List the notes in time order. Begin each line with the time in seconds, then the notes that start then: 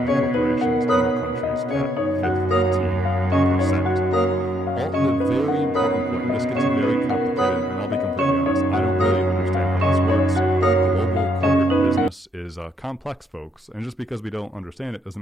Already playing: B2
0.08 C#3 C#5
0.34 D#4 B4
0.61 A#4 F#5
0.88 B3 A#4 C#5 D#6
1.43 D#5
1.71 C#3 C#5
1.97 F#2 D#4 C#5
2.23 F#4 F#5
2.50 A#3 A#4 C#5 D#6
3.05 F5
3.32 C#3 C#4 D#5
3.59 D#4 C#5
3.85 F#4 F#5
4.12 A#3 A#4 C#5 D#6
4.67 F5
4.94 C#3 C#4 D#5
5.20 B2 D#4 B4
5.48 A#4 F#5
5.75 B3 A#4 C#5 D#6
6.29 D#5
6.56 C#3 C#4 C#5
6.83 D#4 B4
7.10 A#4 F#5
7.37 B3 A#4 C#5 D#6
7.92 D#5
8.19 C#3 C#4 C#5
8.46 F#2 D#4 C#5
8.73 F#4 F#5
9.00 A#3 A#4 C#5 D#6
9.54 F5
9.82 C#3 C#4 D#5
10.08 D#4 C#5
10.35 F#4 F#5
10.62 A#3 A#4 C#5 D#6
11.16 F5
11.42 C#3 C#4 D#5
11.70 B2 D#4 B4
11.97 A#4 F#5